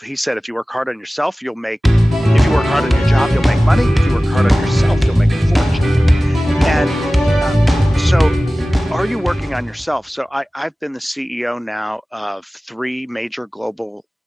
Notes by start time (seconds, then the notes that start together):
1.84 A1 E3 A3 C#4 E4 G4 C#5, kick, closed hi-hat
1.98 muted clean electric guitar stroke, closed hi-hat
2.11 E3 A3 C#4 E4 G4 E5, muted clean electric guitar stroke, open hi-hat
2.23 A2 E3 A3 B3 C#4 E4 F#4 G4 C#5 E5, closed hi-hat
2.31 C#4
2.37 C#2, muted clean electric guitar stroke, kick, snare, clap
2.50 A3 E4 G4 A4 E5, closed hi-hat
2.63 E4 G4 E5, open hi-hat
2.75 B3 B4, muted clean electric guitar stroke, snare, closed hi-hat
2.91 C#4 C#5, kick, closed hi-hat
3.02 A1, muted clean electric guitar stroke, closed hi-hat
3.16 E4 G4 C#5, open hi-hat
3.29 B1, muted clean electric guitar stroke, closed hi-hat
3.43 muted clean electric guitar stroke, kick, snare, clap
3.56 A1, muted clean electric guitar stroke, closed hi-hat
3.69 G1 E3 A#3 D4 E4 G4 B4, open hi-hat
3.76 B3
3.82 F#1 E4 G4 B4, closed hi-hat
3.95 G1 E4 G4 B4, kick, closed hi-hat
4.10 muted clean electric guitar stroke, closed hi-hat
4.21 E3 B3 D4 G4, muted clean electric guitar stroke, open hi-hat
4.34 G2 E3 B3 D4 E4 G4 C#5, closed hi-hat
4.49 B1, muted clean electric guitar stroke, kick, snare, clap
4.63 E4 G4 C#5, closed hi-hat
4.75 G1 E4 G4 C#5, open hi-hat
4.90 muted clean electric guitar stroke, closed hi-hat
5.01 kick, closed hi-hat
5.15 A1, muted clean electric guitar stroke, closed hi-hat
5.30 E4 G4 B4, open hi-hat
5.42 G1, muted clean electric guitar stroke, closed hi-hat
5.55 muted clean electric guitar stroke, kick, snare, clap
5.69 E1, muted clean electric guitar stroke, closed hi-hat
5.80 E1 E3 B3 D4 G4, open hi-hat
5.84 B4
5.95 D#1 D4 G4 B4, closed hi-hat
6.08 E1 D4 G4 B4, kick, closed hi-hat
6.21 muted clean electric guitar stroke, closed hi-hat
6.34 E3 B3 D4 E4 E5, muted clean electric guitar stroke, open hi-hat
6.46 E2 E3 B3 D4 F#4 G4 C#5 D5, closed hi-hat
6.51 D4 G4
6.61 B1, muted clean electric guitar stroke, kick, snare, clap
6.74 B3 D4 G4 B4 C#5, closed hi-hat
6.87 D4 G4 C#5, open hi-hat
7.02 C#4 C#5, muted clean electric guitar stroke, snare, closed hi-hat
7.14 D4 D5, muted clean electric guitar stroke, kick, closed hi-hat
7.27 G1 D4 G4 B4, closed hi-hat
7.42 muted clean electric guitar stroke, open hi-hat
7.53 A1, muted clean electric guitar stroke, closed hi-hat
7.67 muted clean electric guitar stroke, kick, snare, clap
7.80 G1, muted clean electric guitar stroke, closed hi-hat
7.94 E1 D4 G4 B4, open hi-hat
8.06 D#1 D4 G4 B4, closed hi-hat
8.19 E1 E3 B3 D4 F#4 G4 B4, kick, closed hi-hat
8.33 muted clean electric guitar stroke, closed hi-hat
8.45 E3 B3 D4 G4, muted clean electric guitar stroke, open hi-hat
8.59 E2 E3 B3 D4 G4 C#5, closed hi-hat
8.71 B1, muted clean electric guitar stroke, kick, snare
8.76 clap
8.84 D4 G4 C#5, closed hi-hat
8.99 D4 G4 C#5, open hi-hat
9.12 muted clean electric guitar stroke, closed hi-hat
9.25 G1 D4 G4 B4, kick, snare
9.38 muted clean electric guitar stroke, snare
9.51 A1, muted clean electric guitar stroke, snare
9.64 D4 G4 B4, snare
9.78 muted clean electric guitar stroke, kick, snare
9.91 G1, muted clean electric guitar stroke, snare
10.03 E1 D4 G4 B4, snare
10.17 D#1 D4 G4 B4, snare